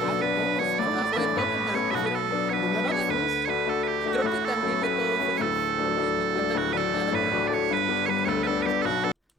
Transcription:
0.00 0.75 B1 medium
0.00 0.75 B2 medium
0.00 0.19 F#3 medium
0.00 0.20 B3 soft
0.00 0.20 D4 medium
0.00 0.21 A4 medium
0.21 0.58 F#3 medium
0.21 0.58 B3 medium
0.21 0.58 D4 medium
0.21 0.59 B4 loud
0.59 0.78 F#3 medium
0.59 0.78 B3 soft
0.59 0.78 D4 medium
0.59 0.79 C#5 loud
0.79 1.33 A1 medium
0.79 1.35 A2 medium
0.79 1.13 D5 loud
1.13 1.36 E3 soft
1.13 1.17 E5 loud
1.17 1.36 A3 soft
1.17 1.36 D4 medium
1.17 1.38 D5 loud
1.36 1.90 A1 medium
1.36 1.92 A2 medium
1.36 1.75 B4 medium
1.74 1.93 A3 soft
1.74 1.93 B3 soft
1.74 1.93 C#4 medium
1.74 1.91 C#5 medium
1.91 3.05 B1 medium
1.91 3.05 B2 medium
1.91 1.95 E5 loud
1.95 2.06 F#4 loud
2.06 2.15 B4 medium
2.15 2.49 A4 loud
2.31 2.49 F#3 medium
2.31 2.50 B3 medium
2.31 2.49 D4 medium
2.49 2.88 F#3 medium
2.49 2.88 B3 soft
2.49 2.88 D4 medium
2.49 2.88 B4 medium
2.49 2.53 C#5 medium
2.88 3.08 F#3 medium
2.88 3.08 B3 soft
2.88 3.09 D4 medium
2.88 3.10 C#5 loud
2.88 2.92 E5 loud
3.08 4.20 D2 medium
3.08 4.21 D3 medium
3.08 3.45 B4 loud
3.45 3.64 A3 medium
3.45 3.65 D4 medium
3.45 3.65 F#4 medium
3.45 3.49 C#5 loud
3.49 3.69 B4 loud
3.66 4.03 A3 medium
3.66 4.03 D4 medium
3.66 4.04 F#4 medium
3.66 3.83 A4 medium
3.83 3.88 B4 medium
3.88 4.08 G4 medium
4.04 4.23 A3 medium
4.04 4.24 D4 soft
4.04 4.24 F#4 medium
4.04 4.22 F#4 medium
4.22 5.35 A1 medium
4.22 5.36 A2 medium
4.22 4.27 A4 loud
4.27 4.45 F#4 loud
4.45 4.83 A4 medium
4.62 4.80 F#3 medium
4.62 4.80 A3 soft
4.62 4.81 C#4 medium
4.82 5.18 F#3 medium
4.82 5.18 A3 medium
4.82 5.19 C#4 medium
4.82 5.37 B4 loud
5.20 5.39 F#3 medium
5.20 5.39 A3 soft
5.20 5.39 C#4 medium
5.37 6.51 D1 medium
5.37 6.51 D2 medium
5.37 5.41 C#5 medium
5.41 6.58 A4 medium
5.78 5.95 F#3 soft
5.78 5.96 A3 soft
5.78 5.96 D4 medium
5.96 6.34 F#3 medium
5.96 6.34 A3 medium
5.96 6.34 D4 medium
6.35 6.54 F#3 soft
6.35 6.54 A3 soft
6.35 6.54 D4 medium
6.54 7.66 D1 medium
6.54 6.92 D2 medium
6.54 6.73 F#4 loud
6.73 6.92 F#3 medium
6.73 6.92 A3 soft
6.73 6.93 D4 medium
6.73 6.77 B4 loud
6.77 7.15 A4 loud
6.93 7.24 F#3 medium
6.93 7.24 A3 medium
6.93 7.24 D4 medium
7.12 7.50 A1 medium
7.12 7.47 B4 loud
7.31 7.49 F#3 medium
7.31 7.49 A3 soft
7.31 7.49 D4 medium
7.47 7.66 F#3 soft
7.47 7.66 A3 medium
7.47 7.66 D4 medium
7.47 7.54 D5 medium
7.54 7.73 C#5 loud
7.70 8.81 G1 medium
7.70 8.07 G2 medium
7.70 8.06 B4 loud
7.89 8.07 G3 medium
7.89 8.07 B3 soft
7.89 8.07 D4 medium
8.06 8.39 G3 medium
8.06 8.39 B3 soft
8.06 8.39 D4 medium
8.06 8.25 B4 loud
8.06 8.09 C#5 loud
8.25 8.64 D2 medium
8.25 8.43 A4 loud
8.25 8.28 C#5 loud
8.43 8.65 G3 medium
8.43 8.65 B3 soft
8.43 8.65 D4 medium
8.43 8.62 A4 loud
8.43 8.47 B4 loud
8.62 8.82 G4 medium
8.62 8.66 B4 medium
8.66 8.81 G3 medium
8.66 8.81 B3 medium
8.66 8.82 D4 medium
8.82 9.12 B1 medium
8.82 9.12 B2 medium
8.82 9.04 F#4 loud
8.82 8.86 A4 loud
9.03 9.12 F#3 medium
9.03 9.12 B3 soft
9.03 9.12 D4 medium
9.03 9.12 A4 loud

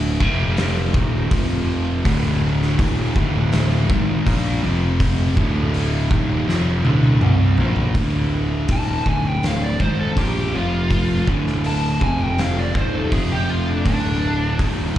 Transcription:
0.00 0.16 D1 medium
0.00 0.21 D2 medium
0.00 0.21 A2 loud
0.00 0.21 D3 loud
0.20 0.90 F1 loud
0.20 0.93 F2 loud
0.20 0.93 C3 loud
0.20 0.94 F3 loud
0.20 kick loud
0.57 snare loud
0.57 open hi-hat medium
0.94 1.28 D#1 loud
0.94 1.30 D#2 medium
0.94 1.30 A#2 loud
0.94 1.30 D#3 loud
0.94 kick loud
1.31 2.01 F1 loud
1.31 2.04 F2 loud
1.31 2.04 C3 loud
1.31 2.04 F3 loud
1.31 kick loud
1.31 open hi-hat medium
2.04 2.75 D1 loud
2.04 2.77 D2 loud
2.04 2.77 A2 loud
2.04 2.78 D3 loud
2.04 kick loud
2.04 open hi-hat medium
2.62 snare soft
2.78 3.13 D#1 medium
2.78 3.14 D#2 medium
2.78 3.15 A#2 loud
2.78 3.15 D#3 loud
2.78 kick loud
2.78 open hi-hat medium
3.15 3.85 D1 loud
3.15 3.88 D2 loud
3.15 3.88 A2 loud
3.15 3.88 D3 loud
3.15 kick loud
3.52 snare loud
3.52 open hi-hat medium
3.89 4.24 G#1 loud
3.89 4.25 G#2 medium
3.89 4.25 D#3 loud
3.89 4.26 G#3 loud
3.89 kick loud
4.26 4.61 A#1 loud
4.26 4.62 A#2 loud
4.26 4.62 F3 loud
4.26 4.62 A#3 loud
4.26 kick loud
4.26 open hi-hat medium
4.63 5.34 F1 loud
4.63 5.36 F2 loud
4.63 5.36 C3 medium
4.63 5.36 F3 loud
5.00 kick loud
5.00 open hi-hat medium
5.37 6.07 D1 medium
5.37 6.10 D2 medium
5.37 6.10 A2 loud
5.37 6.10 D3 loud
5.37 kick loud
5.74 open hi-hat medium
6.10 6.45 D#1 loud
6.10 6.46 D#2 medium
6.10 6.47 A#2 loud
6.10 6.47 D#3 loud
6.10 kick loud
6.47 6.82 F1 loud
6.47 6.83 F2 loud
6.47 6.83 C3 loud
6.47 6.83 F3 loud
6.47 snare medium
6.84 7.19 D1 loud
6.84 7.20 D2 medium
6.84 7.20 A2 loud
6.84 7.21 D3 loud
6.84 high tom medium
7.03 high tom medium
7.21 7.56 C2 medium
7.21 7.57 C3 loud
7.21 7.57 G3 loud
7.21 7.57 C4 loud
7.21 mid tom loud
7.58 7.93 A#1 loud
7.58 7.94 A#2 medium
7.58 7.94 F3 loud
7.58 7.95 A#3 loud
7.58 floor tom medium
7.76 floor tom medium
7.94 8.65 D1 loud
7.94 8.68 D2 loud
7.94 8.68 A2 medium
7.94 8.68 D3 loud
7.94 kick loud
7.94 open hi-hat medium
8.68 9.03 D#1 medium
8.68 9.05 D#2 loud
8.68 9.05 A#2 loud
8.68 9.05 D#3 loud
8.68 kick loud
8.68 open hi-hat medium
8.72 9.06 A5 medium
9.05 9.76 D1 loud
9.05 9.78 D2 medium
9.05 9.79 A2 loud
9.05 9.79 D3 medium
9.05 9.27 G#5 medium
9.05 kick loud
9.27 9.46 G5 medium
9.43 9.63 F5 medium
9.43 snare loud
9.43 open hi-hat medium
9.63 9.80 D5 medium
9.79 10.14 G#1 loud
9.79 10.15 G#2 medium
9.79 10.15 D#3 medium
9.79 10.16 G#3 loud
9.79 9.98 C5 medium
9.79 kick loud
10.01 10.17 A4 medium
10.16 10.51 A#1 medium
10.16 10.52 A#2 loud
10.16 10.53 F3 loud
10.16 10.53 A#3 loud
10.16 10.53 G4 medium
10.16 kick loud
10.16 open hi-hat medium
10.52 11.23 F1 loud
10.52 11.26 F2 medium
10.52 11.27 C3 medium
10.52 11.27 F3 loud
10.52 11.26 F4 medium
10.91 kick loud
10.91 open hi-hat medium
11.27 11.97 D1 medium
11.27 12.00 D2 medium
11.27 12.00 A2 loud
11.27 12.00 D3 medium
11.27 kick loud
11.47 snare soft
11.64 12.01 A5 medium
11.64 open hi-hat medium
12.01 12.71 F1 loud
12.01 12.74 F2 loud
12.01 12.74 C3 loud
12.01 12.74 F3 loud
12.01 12.22 G#5 loud
12.01 kick loud
12.22 12.39 G5 medium
12.38 12.57 F5 medium
12.38 snare loud
12.38 open hi-hat medium
12.60 12.76 D5 medium
12.75 13.09 D#1 loud
12.75 13.11 D#2 loud
12.75 13.11 A#2 medium
12.75 13.11 D#3 loud
12.75 12.95 C5 medium
12.75 kick loud
12.95 13.13 A4 medium
13.12 13.82 F1 loud
13.12 13.85 F2 loud
13.12 13.85 C3 loud
13.12 13.85 F3 loud
13.12 13.30 G#4 medium
13.12 kick loud
13.12 open hi-hat medium
13.32 13.50 G4 medium
13.50 13.69 F4 medium
13.69 13.86 D4 loud
13.85 14.56 D1 medium
13.85 14.58 D2 loud
13.85 14.59 A2 loud
13.85 14.59 D3 loud
13.85 14.58 D4 loud
13.85 kick medium
13.85 open hi-hat medium
14.59 14.94 D#1 medium
14.59 14.95 D#2 loud
14.59 14.96 A#2 loud
14.59 14.96 D#3 loud
14.59 kick loud
14.59 open hi-hat medium

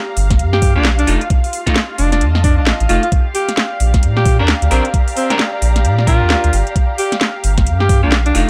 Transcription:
0.00 1.91 G4 medium
0.00 1.91 F5 medium
0.00 8.50 F5 medium
0.00 1.08 A#5 medium
0.17 0.41 G1 loud
0.17 open hi-hat loud
0.30 kick loud
0.30 snare medium
0.30 closed hi-hat medium
0.39 0.77 G2 loud
0.39 closed hi-hat medium
0.53 0.73 G4 medium
0.53 snare medium
0.62 kick loud
0.62 open hi-hat loud
0.76 1.00 A#1 loud
0.76 0.84 A#3 medium
0.76 0.88 D4 medium
0.76 0.84 F4 medium
0.76 0.84 G4 loud
0.85 snare loud
0.99 1.05 C2 loud
0.99 1.13 D4 loud
0.99 closed hi-hat soft
1.07 1.17 F1 loud
1.07 1.20 A3 medium
1.07 1.20 D#4 medium
1.07 1.20 F4 loud
1.07 3.83 F4 medium
1.07 open hi-hat loud
1.21 closed hi-hat soft
1.30 kick loud
1.30 closed hi-hat medium
1.44 open hi-hat medium
1.53 open hi-hat loud
1.67 1.75 A3 medium
1.67 1.75 D#4 medium
1.67 1.75 F4 loud
1.67 kick medium
1.67 snare medium
1.67 closed hi-hat medium
1.76 snare loud
1.84 3.12 D#5 medium
1.98 2.23 F1 loud
1.98 2.09 D4 medium
1.98 3.12 A5 medium
1.98 open hi-hat loud
2.12 2.24 D4 medium
2.12 snare medium
2.12 closed hi-hat medium
2.21 2.59 F2 loud
2.21 closed hi-hat medium
2.35 snare medium
2.44 2.53 D4 medium
2.44 kick loud
2.44 open hi-hat loud
2.58 2.72 A1 loud
2.58 2.63 D4 medium
2.67 snare loud
2.80 2.87 A1 loud
2.80 closed hi-hat soft
2.89 2.99 F1 loud
2.89 3.02 A3 medium
2.89 3.02 D#4 medium
2.89 3.02 F4 medium
2.89 2.98 F4 medium
2.89 open hi-hat loud
3.03 3.09 F4 medium
3.03 closed hi-hat soft
3.12 8.50 G4 medium
3.12 kick loud
3.12 closed hi-hat medium
3.35 3.51 G4 medium
3.35 open hi-hat loud
3.49 snare medium
3.49 closed hi-hat medium
3.54 7.27 D5 medium
3.54 snare loud
3.80 4.04 A#1 loud
3.80 open hi-hat loud
3.94 8.35 A#5 medium
3.94 kick loud
3.94 snare medium
3.94 closed hi-hat medium
4.03 4.41 A#2 loud
4.03 closed hi-hat medium
4.17 4.37 G4 medium
4.17 snare medium
4.25 kick loud
4.25 open hi-hat loud
4.39 4.54 D2 loud
4.39 4.52 D4 medium
4.39 4.48 D4 medium
4.39 4.48 G4 medium
4.39 4.48 A#4 medium
4.48 snare loud
4.62 4.68 D2 loud
4.62 closed hi-hat medium
4.71 4.81 A#1 loud
4.71 4.87 C4 medium
4.71 4.84 D4 medium
4.71 4.84 G4 medium
4.71 4.84 A#4 loud
4.71 open hi-hat loud
4.85 closed hi-hat soft
4.94 kick loud
4.94 closed hi-hat medium
5.08 open hi-hat medium
5.17 5.32 C4 medium
5.17 open hi-hat loud
5.30 5.39 D4 medium
5.30 5.39 G4 medium
5.30 5.39 A#4 loud
5.30 snare medium
5.30 closed hi-hat medium
5.39 snare loud
5.62 5.86 A#1 loud
5.62 open hi-hat loud
5.76 snare medium
5.76 closed hi-hat medium
5.84 6.23 A#2 loud
5.84 closed hi-hat medium
5.98 snare medium
6.07 6.52 D4 medium
6.07 6.58 F4 medium
6.07 6.52 G4 medium
6.07 6.52 A#4 medium
6.07 kick loud
6.07 open hi-hat loud
6.21 6.36 D2 loud
6.30 snare loud
6.44 6.50 D2 loud
6.44 closed hi-hat medium
6.53 6.63 G1 loud
6.53 open hi-hat loud
6.67 closed hi-hat soft
6.76 kick loud
6.76 closed hi-hat medium
6.98 7.14 G4 medium
6.98 open hi-hat loud
7.12 snare medium
7.12 closed hi-hat medium
7.21 snare loud
7.26 8.50 F5 medium
7.44 7.68 G1 loud
7.44 open hi-hat loud
7.58 kick loud
7.58 snare medium
7.58 closed hi-hat medium
7.66 8.05 G2 loud
7.66 closed hi-hat medium
7.80 8.00 G4 loud
7.80 snare medium
7.89 kick loud
7.89 open hi-hat loud
8.03 8.27 A#1 loud
8.03 8.11 A#3 medium
8.03 8.15 D4 medium
8.03 8.11 F4 medium
8.03 8.11 G4 medium
8.12 snare loud
8.26 8.32 C2 loud
8.26 8.40 D4 loud
8.26 closed hi-hat medium
8.35 8.44 F1 loud
8.35 8.47 A3 medium
8.35 8.47 D#4 medium
8.35 8.47 F4 loud
8.35 8.50 F4 medium
8.35 open hi-hat loud

